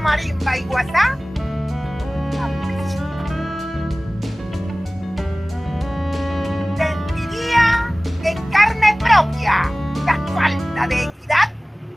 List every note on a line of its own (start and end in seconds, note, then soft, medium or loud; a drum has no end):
0.00 0.33 F#3 medium
0.00 0.33 B3 medium
0.00 0.13 E4 loud
0.00 0.34 E4 medium
0.00 0.34 A4 medium
0.00 0.34 C#5 medium
0.08 kick medium
0.08 closed hi-hat medium
0.24 0.51 E2 medium
0.40 snare loud
0.40 closed hi-hat medium
0.55 0.97 F#3 medium
0.55 0.98 B3 medium
0.55 0.98 E4 medium
0.55 0.98 A4 medium
0.55 0.98 C#5 medium
0.71 0.85 C#2 medium
0.71 0.81 F#4 medium
0.71 1.02 G5 medium
0.71 closed hi-hat medium
0.89 1.06 E4 medium
1.03 1.17 C#2 medium
1.03 1.34 E5 medium
1.03 closed hi-hat medium
1.19 1.35 F#3 medium
1.19 1.36 B3 medium
1.19 1.36 E4 medium
1.19 1.36 A4 medium
1.19 1.36 C#5 medium
1.19 muted fingered electric bass stroke soft
1.36 1.77 D2 medium
1.36 1.72 A3 medium
1.36 1.54 D4 medium
1.36 kick loud
1.36 closed hi-hat medium
1.68 2.06 B3 medium
1.68 closed hi-hat soft
1.83 1.97 C#2 loud
1.83 2.25 F#3 medium
1.83 2.25 B3 medium
1.83 2.26 E4 medium
1.83 2.26 A4 medium
1.83 2.26 C#5 medium
1.99 muted fingered electric bass stroke soft
1.99 kick medium
1.99 closed hi-hat medium
2.04 3.00 C#4 loud
2.15 2.56 D2 loud
2.32 snare loud
2.32 closed hi-hat medium
2.47 2.89 F#3 medium
2.47 2.89 B3 medium
2.47 2.89 E4 medium
2.47 2.89 A4 medium
2.47 2.90 C#5 medium
2.63 2.94 F#2 medium
2.63 2.72 E4 medium
2.63 closed hi-hat soft
2.79 2.97 D4 medium
2.94 3.22 D2 medium
2.94 closed hi-hat medium
2.98 3.29 D4 medium
3.10 3.52 F#3 medium
3.10 3.53 B3 medium
3.10 3.53 E4 medium
3.10 3.53 A4 medium
3.10 3.53 E5 medium
3.26 3.41 D2 medium
3.26 3.44 D4 medium
3.26 kick medium
3.26 closed hi-hat medium
3.30 3.96 E4 loud
3.58 muted fingered electric bass stroke soft
3.58 closed hi-hat medium
3.74 3.88 D2 loud
3.74 4.16 F#3 medium
3.74 4.16 B3 medium
3.74 4.17 E4 medium
3.74 4.17 A4 medium
3.74 4.17 C#5 medium
3.91 kick medium
3.91 closed hi-hat medium
4.06 4.34 A1 medium
4.22 snare medium
4.22 closed hi-hat medium
4.38 4.80 F#3 medium
4.38 4.80 B3 medium
4.38 4.80 E4 medium
4.38 4.80 A4 medium
4.38 4.81 C#5 medium
4.53 4.68 F#2 medium
4.53 4.62 E4 medium
4.53 4.84 D5 medium
4.53 closed hi-hat medium
4.70 4.88 D4 medium
4.85 4.99 F#2 medium
4.85 5.16 F#5 medium
4.85 closed hi-hat medium
5.01 5.18 F#3 medium
5.01 5.18 B3 medium
5.01 5.18 E4 medium
5.01 5.19 A4 medium
5.01 5.19 C#5 medium
5.01 muted fingered electric bass stroke soft
5.17 5.59 E2 medium
5.17 5.53 G3 medium
5.17 5.36 D4 medium
5.17 kick medium
5.17 closed hi-hat medium
5.49 5.84 B3 medium
5.49 closed hi-hat medium
5.64 5.80 D2 loud
5.64 6.07 F#3 medium
5.64 6.07 B3 medium
5.64 6.07 E4 medium
5.64 6.07 A4 medium
5.64 6.08 D5 medium
5.81 6.78 C#4 loud
5.81 muted fingered electric bass stroke soft
5.81 kick medium
5.81 closed hi-hat medium
5.96 6.38 E2 medium
6.13 snare loud
6.13 closed hi-hat medium
6.29 6.71 F#3 medium
6.29 6.71 B3 medium
6.29 6.71 E4 medium
6.29 6.71 A4 medium
6.29 6.72 E5 medium
6.44 6.78 G2 medium
6.44 6.54 E4 medium
6.44 closed hi-hat medium
6.61 6.79 D4 medium
6.76 7.10 E2 medium
6.76 7.12 D4 medium
6.76 closed hi-hat medium
6.92 7.09 F#3 medium
6.92 7.09 B3 medium
6.92 7.09 E4 medium
6.92 7.10 A4 medium
6.92 7.10 E5 medium
7.08 7.23 A1 medium
7.08 7.27 E4 medium
7.08 7.82 E4 loud
7.08 kick loud
7.08 closed hi-hat medium
7.41 muted fingered electric bass stroke soft
7.41 closed hi-hat medium
7.55 7.71 A1 loud
7.55 7.98 F#3 medium
7.55 7.98 B3 medium
7.55 7.98 E4 medium
7.55 7.98 A4 medium
7.55 7.99 C#5 medium
7.73 kick medium
7.73 closed hi-hat soft
7.88 8.16 E2 medium
8.05 snare loud
8.05 closed hi-hat medium
8.19 8.61 F#3 medium
8.19 8.62 B3 medium
8.19 8.62 E4 medium
8.19 8.62 A4 medium
8.19 8.63 E5 medium
8.36 8.50 C#2 medium
8.36 8.45 F#4 medium
8.36 8.67 A5 medium
8.36 closed hi-hat medium
8.52 8.70 E4 medium
8.68 8.82 C#2 medium
8.68 8.98 F#5 medium
8.68 closed hi-hat medium
8.83 9.00 F#3 medium
8.83 9.00 B3 medium
8.83 9.01 E4 medium
8.83 9.01 A4 medium
8.83 9.01 C#5 medium
8.83 muted fingered electric bass stroke soft
9.00 9.41 D2 medium
9.00 9.35 A3 medium
9.00 9.18 D4 medium
9.00 kick loud
9.00 closed hi-hat medium
9.33 9.66 B3 medium
9.33 closed hi-hat medium
9.47 9.62 C#2 loud
9.47 9.90 F#3 medium
9.47 9.90 B3 medium
9.47 9.90 E4 medium
9.47 9.91 A4 medium
9.47 9.91 C#5 medium
9.63 9.97 C#4 medium
9.63 muted fingered electric bass stroke soft
9.63 kick medium
9.63 closed hi-hat medium
9.79 10.21 D2 loud
9.95 10.30 D4 medium
9.95 snare loud
9.95 closed hi-hat medium
10.09 10.52 F#3 medium
10.09 10.53 B3 medium
10.09 10.53 E4 medium
10.09 10.53 A4 medium
10.09 10.54 E5 loud
10.27 10.58 F#2 medium
10.27 10.61 C#4 loud
10.27 10.36 E4 medium
10.27 closed hi-hat medium
10.44 10.62 D4 medium
10.58 10.86 D2 medium
10.58 10.91 E4 loud
10.58 closed hi-hat medium
10.74 11.10 F#3 medium
10.74 11.10 B3 medium
10.74 11.10 E4 medium
10.74 11.10 A4 medium
10.74 11.10 B4 medium
10.91 11.05 D2 medium
10.91 11.10 D4 loud
10.91 11.10 D4 medium
10.91 kick medium
10.91 closed hi-hat medium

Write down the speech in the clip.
marimba y guasá y tomaría. Sentiría en carne propia la falta de equidad